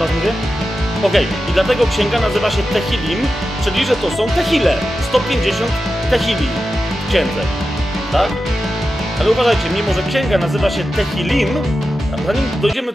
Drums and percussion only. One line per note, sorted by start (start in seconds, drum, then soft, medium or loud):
0.07 kick loud
0.07 ride medium
0.25 snare loud
0.43 kick loud
0.43 ride medium
0.61 snare loud
0.78 kick loud
0.78 ride medium
0.96 snare loud
1.13 kick loud
1.13 ride medium
1.31 snare loud
1.48 kick loud
1.48 ride medium
1.65 snare loud
1.82 kick loud
1.82 ride medium
2.01 snare loud
2.18 kick loud
2.18 ride medium
2.35 snare loud
2.53 kick loud
2.53 ride medium
2.71 snare loud
2.89 kick loud
2.89 ride medium
3.06 snare loud
3.24 kick loud
3.24 ride loud
3.42 snare loud
3.59 kick loud
3.59 ride medium
3.77 snare loud
3.94 ride medium
4.29 kick loud
4.29 crash loud
4.47 snare loud
4.64 kick loud
4.64 ride medium
4.82 snare loud
4.99 kick loud
4.99 ride medium
5.16 snare loud
5.33 kick loud
5.33 ride medium
5.51 snare loud
5.68 kick loud
5.68 ride medium
5.86 snare loud
6.03 kick loud
6.03 ride medium
6.21 snare loud
6.38 kick loud
6.38 ride medium
6.56 snare loud
6.73 kick loud
6.73 ride medium
6.91 snare loud
7.08 kick loud
7.08 ride medium
7.25 snare loud
7.43 kick loud
7.43 ride medium
7.61 snare loud
7.77 kick loud
7.77 ride medium
7.95 snare loud
8.12 kick loud
8.12 ride medium
8.29 snare loud
8.46 kick loud
8.46 ride medium
8.64 snare loud
8.82 kick loud
8.82 ride medium
8.99 snare loud
9.17 kick loud
9.17 snare medium
9.17 ride medium
9.52 kick loud
9.52 snare loud
9.52 ride loud
9.70 snare loud
9.88 kick loud
9.88 open hi-hat medium
10.06 snare loud
10.23 kick loud
10.23 open hi-hat medium
10.42 snare loud
10.59 kick loud
10.59 open hi-hat medium
10.77 snare loud
10.94 kick loud
10.94 open hi-hat medium
11.12 snare loud
11.29 kick loud
11.29 open hi-hat medium
11.47 snare loud
11.64 kick loud
11.64 open hi-hat medium
11.83 snare loud
12.00 kick loud
12.00 open hi-hat medium
12.18 snare loud
12.35 kick loud
12.35 open hi-hat medium
12.53 snare loud
12.69 kick loud
12.69 open hi-hat medium